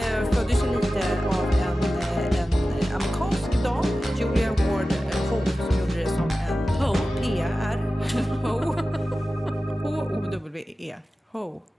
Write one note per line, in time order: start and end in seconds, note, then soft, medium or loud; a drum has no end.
0.00 0.27 D#1 medium
0.00 0.49 D#4 medium
0.00 0.49 G4 medium
0.00 0.29 A#4 loud
0.00 clap medium
0.00 ride medium
0.00 tambourine medium
0.17 0.37 G3 medium
0.17 0.37 G#3 medium
0.17 0.37 C4 medium
0.17 0.38 D#4 medium
0.17 0.37 G#4 medium
0.32 0.49 E1 medium
0.32 0.53 C#5 loud
0.32 kick medium
0.32 snare loud
0.32 ride medium
0.32 tambourine medium
0.50 0.77 F1 loud
0.50 0.81 G#3 medium
0.50 1.81 G#3 medium
0.50 0.81 C4 medium
0.50 0.82 D#4 medium
0.50 1.81 D#4 medium
0.50 0.82 F4 medium
0.50 2.48 G4 medium
0.50 0.82 G#4 medium
0.50 2.28 G#4 medium
0.50 2.28 C5 medium
0.50 2.28 D#5 loud
0.50 kick loud
0.50 ride medium
0.50 tambourine medium
0.82 0.99 G1 medium
0.82 snare loud
0.82 ride medium
0.82 tambourine medium
1.00 1.52 G#1 medium
1.00 1.24 G#3 medium
1.00 1.24 C4 medium
1.00 1.24 D#4 medium
1.00 1.24 F4 medium
1.00 1.24 G#4 medium
1.00 clap loud
1.00 ride medium
1.00 tambourine loud
1.31 snare loud
1.31 ride medium
1.31 tambourine soft
1.41 1.59 G#3 medium
1.41 1.59 C4 medium
1.41 1.60 D#4 medium
1.41 1.60 F4 medium
1.41 1.60 G#4 loud
1.52 1.94 C2 loud
1.52 kick loud
1.52 ride medium
1.52 tambourine medium
1.81 1.99 G3 medium
1.81 1.96 G#3 loud
1.81 2.00 G#3 soft
1.81 1.97 C4 medium
1.81 1.96 D#4 medium
1.81 2.00 D#4 medium
1.81 1.97 F4 medium
1.81 1.97 G4 loud
1.81 snare loud
1.81 ride medium
1.81 tambourine medium
2.02 2.27 A#1 medium
2.02 clap medium
2.02 ride medium
2.02 tambourine medium
2.16 2.36 G#3 medium
2.16 2.36 C4 medium
2.16 2.37 D#4 medium
2.16 2.37 F4 medium
2.16 2.37 G#4 loud
2.31 2.48 G#1 medium
2.31 kick medium
2.31 snare loud
2.31 ride medium
2.31 tambourine medium
2.52 2.77 F1 loud
2.52 2.82 G#3 medium
2.52 4.54 G#3 medium
2.52 2.82 A#3 medium
2.52 4.54 C4 medium
2.52 2.82 D4 medium
2.52 3.31 D4 medium
2.52 2.82 F4 medium
2.52 2.82 G#4 medium
2.52 3.29 G#4 medium
2.52 kick loud
2.52 ride medium
2.52 tambourine medium
2.81 2.98 G1 medium
2.81 snare loud
2.81 ride medium
2.81 tambourine medium
3.01 3.44 G#1 medium
3.01 3.24 G#3 medium
3.01 3.24 A#3 medium
3.01 3.25 D4 medium
3.01 3.25 F4 medium
3.01 3.25 G#4 medium
3.01 clap loud
3.01 ride medium
3.01 tambourine loud
3.31 4.32 D4 medium
3.31 4.01 A#4 loud
3.31 snare loud
3.31 ride medium
3.31 tambourine medium
3.42 3.60 G#3 medium
3.42 3.60 A#3 medium
3.42 3.60 D4 medium
3.42 3.61 F4 medium
3.42 3.61 G#4 medium
3.52 3.97 A#1 loud
3.52 kick loud
3.52 ride medium
3.52 tambourine medium
3.82 3.99 G#3 medium
3.82 3.99 A#3 medium
3.82 4.00 D4 medium
3.82 4.00 F4 medium
3.82 4.00 G#4 medium
3.82 snare loud
3.82 ride medium
3.82 tambourine medium
4.04 4.31 C#2 medium
4.04 4.37 C5 loud
4.04 clap medium
4.04 ride medium
4.04 tambourine medium
4.20 4.41 G#3 medium
4.20 4.42 A#3 medium
4.20 4.42 D4 medium
4.20 4.42 F4 medium
4.20 4.42 A#4 medium
4.36 4.54 D2 loud
4.36 6.27 G4 medium
4.36 6.27 A#4 medium
4.36 6.27 C#5 loud
4.36 kick medium
4.36 snare loud
4.36 ride medium
4.36 tambourine medium
4.57 4.85 D#2 loud
4.57 5.43 D#3 medium
4.57 4.90 G3 medium
4.57 5.43 G3 medium
4.57 4.90 A#3 medium
4.57 4.91 C#4 medium
4.57 5.43 C#4 medium
4.57 4.91 D#4 medium
4.57 5.43 F4 medium
4.57 4.91 G4 medium
4.57 kick loud
4.57 ride medium
4.57 tambourine medium
4.90 5.09 C#2 medium
4.90 snare loud
4.90 ride medium
4.90 tambourine medium
5.12 5.62 C2 medium
5.12 5.38 G3 medium
5.12 5.39 A#3 medium
5.12 5.39 C#4 medium
5.12 5.39 D#4 medium
5.12 5.39 G4 medium
5.12 clap loud
5.12 ride medium
5.12 tambourine loud
5.46 snare loud
5.46 ride medium
5.46 tambourine medium
5.58 5.79 G3 medium
5.58 5.79 A#3 medium
5.58 5.79 C#4 medium
5.58 5.79 D#4 medium
5.58 5.80 A#4 medium
5.71 6.22 A#1 loud
5.71 kick loud
5.71 snare medium
5.71 tambourine medium
5.88 snare medium
6.04 6.24 G3 medium
6.04 6.24 A#3 medium
6.04 6.24 C#4 medium
6.04 6.25 D#4 medium
6.04 6.25 G4 loud
6.04 6.29 D#5 medium
6.04 tambourine medium
6.18 high tom medium
6.29 6.62 G#1 loud
6.29 6.65 G5 medium
6.29 clap medium
6.29 tambourine medium
6.48 6.74 G3 medium
6.48 6.74 A#3 medium
6.48 6.75 C#4 medium
6.48 6.75 D#4 medium
6.48 6.75 G4 loud
6.68 6.91 G1 loud
6.68 6.92 A#5 medium
6.68 floor tom loud
6.68 tambourine medium
6.81 floor tom loud
6.91 10.36 G#1 loud
6.91 10.37 G#1 medium
6.91 10.33 G#3 medium
6.91 10.35 G#3 medium
6.91 10.35 C4 medium
6.91 10.35 D#4 medium
6.91 10.35 G4 medium
6.91 10.35 D#5 medium
6.91 snare loud
6.91 clap medium
6.91 floor tom loud
6.91 crash medium
6.96 10.38 D#4 medium
6.96 10.40 G4 medium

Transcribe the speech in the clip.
eh, föddes ju lite av en, eh, en amerikansk dam, Julia Ward eh, Howe, som gjorde det som en eh, Ho? PR. Ho. H-O-W-E. Ho.